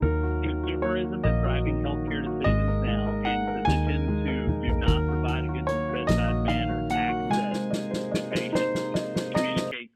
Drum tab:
HH |------------|------------|x-x-x-x-x-x-|------------|
SD |------------|------o-----|------o-----|oooooooooooo|
T2 |------------|----------o-|------------|------------|
FT |------------|-----------o|------------|------------|
BD |------------|------------|o-----------|------------|